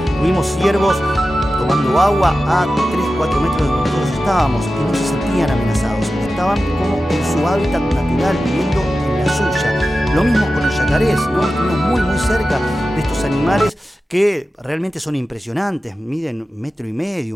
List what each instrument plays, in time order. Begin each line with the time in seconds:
0.06 analog synth bass D2, overdriven electric guitar D3 A3 C#4 F#4 A4 D5, analog synth pad D3 A3 F#4 C#5, kick, closed hi-hat
0.33 overdriven electric guitar F#4 A4 D5, closed hi-hat
0.37 overdriven electric guitar C#4
0.60 overdriven electric guitar D3 A3 C#4 F#4 A4 D5, celesta F#5, synth bell D6, snare, closed hi-hat, tambourine
0.80 celesta A5
0.87 analog synth bass D2, clean electric guitar E4, overdriven electric guitar F#4 A4 D5, synth bell F#6, closed hi-hat
0.91 overdriven electric guitar C#4
0.97 celesta B5
1.13 analog synth bass D2, overdriven electric guitar C#4 F#4 A4, clean electric guitar D4, kick, closed hi-hat
1.17 overdriven electric guitar D5, synth bell E6
1.40 overdriven electric guitar F#4 A4 D5, kick, closed hi-hat
1.45 overdriven electric guitar C#4
1.68 overdriven electric guitar D3 A3 C#4 F#4 A4 D5, synth bell D6, snare, closed hi-hat, tambourine
1.96 analog synth bass C#2, clean electric guitar D4, overdriven electric guitar F#4 A4 D5, synth bell D6, closed hi-hat
2.01 overdriven electric guitar C#4
2.22 analog synth bass D2, overdriven electric guitar D3 A3 C#4 F#4 A4 D5, analog synth pad B3, celesta B5, kick, closed hi-hat
2.39 celesta D5
2.49 overdriven electric guitar F#4 A4 D5, synth bell B5, closed hi-hat
2.54 overdriven electric guitar C#4
2.58 celesta E6
2.64 analog synth bass D2
2.77 overdriven electric guitar D3 A3 C#4 F#4 A4, synth bell C#6, snare, closed hi-hat, tambourine
2.81 overdriven electric guitar D5
3.03 clean electric guitar E4, overdriven electric guitar F#4 A4 D5, closed hi-hat
3.08 overdriven electric guitar C#4
3.31 overdriven electric guitar C#4 F#4 A4, clean electric guitar D4, synth bell D6, kick, closed hi-hat
3.36 overdriven electric guitar D5
3.58 analog synth bass D2, overdriven electric guitar F#4 A4 D5, kick, closed hi-hat
3.63 overdriven electric guitar C#4
3.85 overdriven electric guitar D3 A3 C#4 F#4 A4 D5, snare, closed hi-hat, tambourine
4.11 analog synth bass G#1, clean electric guitar D4, overdriven electric guitar F#4 A4 D5, closed hi-hat
4.16 overdriven electric guitar C#4
4.39 analog synth bass A1, analog synth pad G#3 A3 C#4, overdriven electric guitar A3 B3 E4 G#4 C#5, kick, closed hi-hat
4.66 overdriven electric guitar G#4 C#5, closed hi-hat
4.70 overdriven electric guitar E4
4.94 overdriven electric guitar A3 B3 E4 G#4 C#5, snare, closed hi-hat, tambourine
5.20 analog synth bass A1, clean electric guitar D4, overdriven electric guitar G#4 C#5, closed hi-hat
5.25 overdriven electric guitar E4
5.48 analog synth bass A1, overdriven electric guitar B3 E4 G#4, clean electric guitar C#4, kick, closed hi-hat
5.53 overdriven electric guitar C#5
5.74 overdriven electric guitar G#4 C#5, kick, closed hi-hat
5.79 overdriven electric guitar E4
6.01 overdriven electric guitar A3 B3 E4 G#4 C#5, snare, closed hi-hat, tambourine
6.29 analog synth bass F#1, clean electric guitar C#4, overdriven electric guitar G#4 C#5, closed hi-hat
6.33 overdriven electric guitar E4
6.55 analog synth bass E1, overdriven electric guitar E3 B3 D4 G#4 D5, analog synth pad E3 B3 D4 G#4, clean electric guitar F#4, kick, closed hi-hat
6.82 overdriven electric guitar G#4 D5, closed hi-hat
6.86 overdriven electric guitar D4
6.97 analog synth bass E1
7.09 overdriven electric guitar E3 B3 D4 G#4 D5, clean electric guitar F#4, snare, closed hi-hat, tambourine
7.35 clean electric guitar E4, overdriven electric guitar G#4 D5, closed hi-hat
7.40 overdriven electric guitar D4
7.62 overdriven electric guitar B3 D4 G#4, kick, closed hi-hat
7.67 overdriven electric guitar D5
7.90 analog synth bass E1, overdriven electric guitar G#4 D5, kick, closed hi-hat
7.94 overdriven electric guitar D4
8.17 overdriven electric guitar E3 B3 D4 G#4 D5, clean electric guitar C#4, snare
8.32 snare
8.44 analog synth bass C#2, overdriven electric guitar G#4 D5, snare
8.49 overdriven electric guitar D4
8.59 snare
8.71 analog synth bass D2, overdriven electric guitar D3 F#3 A3 D4 F#4 C#5, analog synth pad D3 A3 F#4 C#5, kick, splash
8.97 overdriven electric guitar D4 F#4 C#5, closed hi-hat
9.02 overdriven electric guitar A3
9.25 overdriven electric guitar D3 F#3 A3 D4 F#4 C#5, celesta A5, synth bell F#6, snare, closed hi-hat, tambourine
9.51 analog synth bass D2, overdriven electric guitar D4 F#4 C#5, clean electric guitar E4, closed hi-hat
9.55 overdriven electric guitar A3, synth bell A6
9.78 analog synth bass D2, overdriven electric guitar A3 D4 F#4, kick, closed hi-hat
9.82 overdriven electric guitar C#5, synth bell G#6
10.05 overdriven electric guitar D4 F#4 C#5, celesta B5, kick, closed hi-hat
10.10 overdriven electric guitar A3
10.32 overdriven electric guitar D3 F#3 A3 D4 F#4 C#5, clean electric guitar C#4, synth bell F#6, snare, closed hi-hat, tambourine
10.60 analog synth bass C#2, overdriven electric guitar D4 F#4 C#5, closed hi-hat
10.64 overdriven electric guitar A3, synth bell F#6
10.87 analog synth bass D2, overdriven electric guitar D3 F#3 A3 D4 F#4 C#5, analog synth pad B3, kick, closed hi-hat
11.14 overdriven electric guitar D4 F#4 C#5, synth bell D6, closed hi-hat
11.18 overdriven electric guitar A3
11.28 analog synth bass D2
11.40 overdriven electric guitar D3 F#3 A3 D4 F#4 C#5, snare, closed hi-hat, tambourine
11.44 synth bell E6
11.67 overdriven electric guitar D4 F#4 C#5, clean electric guitar E4, closed hi-hat
11.72 overdriven electric guitar A3
11.94 overdriven electric guitar A3 D4 F#4, synth bell F#6, kick, closed hi-hat
11.99 overdriven electric guitar C#5
12.22 analog synth bass D2, overdriven electric guitar D4 F#4 C#5, kick, closed hi-hat
12.27 overdriven electric guitar A3
12.49 overdriven electric guitar D3 F#3 A3 D4 F#4 C#5, clean electric guitar C#4, celesta A5, snare, closed hi-hat, tambourine
12.75 analog synth bass G#1, overdriven electric guitar D4 F#4 C#5, closed hi-hat
12.80 overdriven electric guitar A3
13.03 analog synth bass A1, analog synth pad G#3 A3 C#4, overdriven electric guitar A3 B3 E4 G#4 C#5, kick, closed hi-hat
13.31 overdriven electric guitar G#4 C#5, closed hi-hat
13.36 overdriven electric guitar E4
13.58 overdriven electric guitar A3 B3 E4 G#4 C#5, synth bell E6, snare, closed hi-hat, tambourine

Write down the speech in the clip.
Tuvimos ciervos tomando agua a 3, 4 metros de donde nosotros estábamos y no se sentían amenazados, estaban como en su hábitat natural, viviendo en la suya. Lo mismo con los yacarés, ¿no? Estuvimos muy, muy cerca de estos animales que realmente son impresionantes, miden metro y medio,